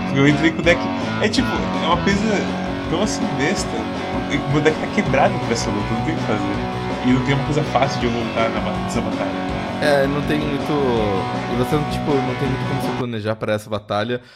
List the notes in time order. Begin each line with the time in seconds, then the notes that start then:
0.06 F#1 F#2
0.25 C#2 C#3, snare, crash
0.44 F#1 F#2
0.64 F#1 F#2, kick, crash
1.00 A1 A2, snare, crash
1.09 snare
1.18 F#1 F#2
1.37 A1 A2, kick, crash
1.55 F#1 F#2, kick, snare
1.73 snare, crash
1.92 E2 E3, kick
2.10 F#1 F#2 C#3 F#3, kick, crash
2.29 F#1 C#3 F#3, open hi-hat
2.47 F#1 F#2 C#3 F#3, snare, open hi-hat
2.65 C#3 F#3, kick, open hi-hat
2.84 F#1, kick, open hi-hat
3.03 F#1, kick, open hi-hat
3.20 F#1 F#2 C#3 F#3, snare, open hi-hat
3.39 F#1 C#3 F#3, open hi-hat
3.57 F#1 F#2 C#3, kick, open hi-hat
3.62 F#3
3.67 snare
3.76 F#1 C#3 F#3, open hi-hat
3.94 F#1 F#2 C#3 F#3, snare, open hi-hat
4.13 F#1 F#3, kick, open hi-hat
4.18 C#3
4.32 F#1, kick, open hi-hat
4.50 kick, open hi-hat
4.68 F#1 F#2 C#3, snare, open hi-hat
4.73 F#3
4.87 F#1 F#3, open hi-hat
4.92 C#3
5.05 B1 B2 F#3 B3, kick, open hi-hat
5.24 B1 B3, open hi-hat
5.28 F#3
5.42 B1 B2 F#3, snare, open hi-hat
5.47 B3
5.60 F#3 B3, kick, open hi-hat
5.79 B1, kick, open hi-hat
5.98 B1, kick, open hi-hat
6.16 B1 B2 F#3, snare, open hi-hat
6.20 B3
6.34 B1 B3, open hi-hat
6.38 F#3
6.53 B1 B2 F#3 B3, kick, open hi-hat
6.72 B1 F#3 B3, open hi-hat
6.89 B1 B2 F#3, snare, open hi-hat
6.94 B3
7.08 B1 F#3 B3, kick, open hi-hat
7.18 snare
7.27 B1, kick, open hi-hat
7.46 kick, open hi-hat
7.63 B1 B2 F#3 B3, snare
7.81 G#1 F#3 B3, snare
7.99 F#1 F#2 C#3 F#3, kick, crash
8.18 F#1 C#3 F#3, open hi-hat
8.37 F#1 F#2 C#3 F#3, snare, open hi-hat
8.56 C#3 F#3, kick, open hi-hat
8.74 F#1, kick, open hi-hat
8.93 F#1, kick, open hi-hat
9.11 F#1 F#2 C#3, snare, open hi-hat
9.16 F#3
9.30 F#1 C#3 F#3, open hi-hat
9.49 F#1 F#2 C#3 F#3, kick, open hi-hat
9.57 snare
9.66 F#1 C#3 F#3, open hi-hat
9.85 F#1 F#2 C#3 F#3, snare, open hi-hat
10.04 F#1 C#3 F#3, kick, open hi-hat
10.22 F#1, kick, open hi-hat
10.41 kick, open hi-hat
10.59 F#1 F#2 C#3 F#3, snare, open hi-hat
10.77 C#2 F#3, open hi-hat
10.81 C#3
10.96 B1 B2 F#3 B3, kick, open hi-hat
11.15 B1 F#3 B3, open hi-hat
11.33 B1 B2 F#3, snare, open hi-hat
11.38 B3
11.52 F#3 B3, kick, open hi-hat
11.71 B1, kick, open hi-hat
11.89 B1, kick, open hi-hat
12.07 B1 B2 F#3 B3, snare, open hi-hat
12.26 B1 F#3 B3, open hi-hat
12.45 B1 B2 F#3 B3, kick, open hi-hat
12.62 B1 F#3 B3, open hi-hat
12.81 B1 B2 F#3 B3, snare, open hi-hat